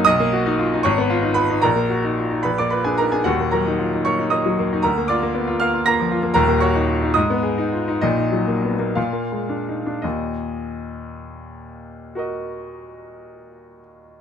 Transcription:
<<
  \new Staff \with { instrumentName = "Grand piano" } { \time 6/8 \key ees \minor \tempo 4. = 74 << { <dis'' dis'''>4. <des'' des'''>4 <ces'' ces'''>8 | <bes' bes''>4. <ces'' ces'''>16 <d'' d'''>16 <ces'' ces'''>16 <aes' aes''>16 <bes' bes''>16 <aes' aes''>16 | <ges' ges''>8 <bes' bes''>4 <des'' des'''>8 <ees'' ees'''>4 | <bes' bes''>8 <d'' d'''>4 <f'' f'''>8 <bes'' bes'''>4 |
<bes' bes''>8 <des'' des'''>4 <ees'' ees'''>4. | <ees' ees''>4. <f' f''>4. | ees''2.~ | ees''2. | } \\ { r2. | r2. | r2. | r2. |
r2. | r2. | r2. | <ges' bes' ees''>2. | } >> }
  \new Staff \with { instrumentName = "Grand piano" } { \time 6/8 \key ees \minor b,,16 ais16 fis'16 dis'16 f'16 dis'16 aes,,16 ces'16 f'16 ees'16 f'16 ees'16 | bes,,16 bes16 ges'16 ees'16 f'16 ees'16 bes,,16 bes16 f'16 d'16 ees'16 d'16 | <ees,, ees,>16 bes16 ges16 ees'16 f'16 ees'16 bes16 ees'16 bes16 ges16 bes16 ees'16 | d,16 bes16 f'16 bes16 ces'16 f'16 bes16 f'16 bes16 f16 f'16 bes16 |
<ees,, ees,>16 bes16 ges'16 ees'16 f'16 ees'16 aes,16 ces'16 aes'16 ees'16 f'16 ees'16 | <bes,, bes,>16 ees'16 ges16 bes16 ces'16 bes16 bes,16 bes16 aes16 d'16 ees'16 d'16 | <ees, bes,>2.~ | <ees, bes,>2. | }
>>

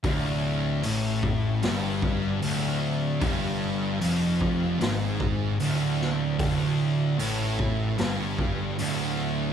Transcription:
<<
  \new Staff \with { instrumentName = "Distorted electric guitar" } { \clef bass \time 4/4 \key d \minor \tempo 4 = 75 d,4 a,4 g,4 d,4 | g,4 f,4 gis,4 d,4 | d,4 a,4 g,4 d,4 | }
  \new Staff \with { instrumentName = "Distorted electric guitar" } { \clef bass \time 4/4 \key d \minor d,4 a,4 g,4 d,4 | g,4 f,4 gis,4 d,4 | d,4 a,4 g,4 d,4 | }
  \new Staff \with { instrumentName = "Distorted electric guitar" } { \clef bass \time 4/4 \key d \minor d,4 a,4 g,4 d,4 | g,4 f,4 gis,4 d,4 | d,4 a,4 g,4 d,4 | }
  \new Staff \with { instrumentName = "Picked electric bass" } { \clef bass \time 4/4 \key d \minor d,,4 a,,4 g,,4 d,,4 | g,,4 f,,4 gis,,4 d,,4 | d,,4 a,,4 g,,4 d,,4 | }
  \new DrumStaff \with { instrumentName = "Drums" } \drummode { \time 4/4 <hho bd>4 hho8 bd8 <hho sn>8 bd8 hho4 | <hho bd>4 hho8 bd8 <hho sn>8 bd8 hho8 sn8 | <hho bd>4 hho8 bd8 <hho sn>8 bd8 hho4 | }
>>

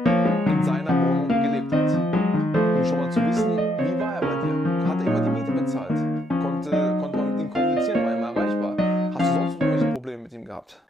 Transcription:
<<
  \new Staff \with { instrumentName = "Grand piano" } { \time 3/4 \key bes \phrygian \tempo 4 = 72 << { des''4 ges''8 f''8 ees''4 | c''4 f''16 ees''16 des''16 c''16 bes'4 | des''2 ees''4 | f''16 ees''16 des''8 c''8 ees''8 f''8 des''8 | } \\ { bes16 aes16 ges8 f8 bes8 c'8 aes8 | a16 c'8 bes16 a8 c'8 des'4 | ees'16 des'16 c'8 bes8 des'8 ees'8 c'8 | f'4 ees'4 des'8 c'16 bes16 | } >> }
  \new Staff \with { instrumentName = "Grand piano" } { \clef bass \time 3/4 \key bes \phrygian f8 ees8 des4 ees16 f16 ges16 ees16 | f2 des16 ees16 f16 ges16 | bes,8 des8 ees8 f8 ges8 aes8 | c'8 bes8 aes8 ges8 f8 ees8 | }
>>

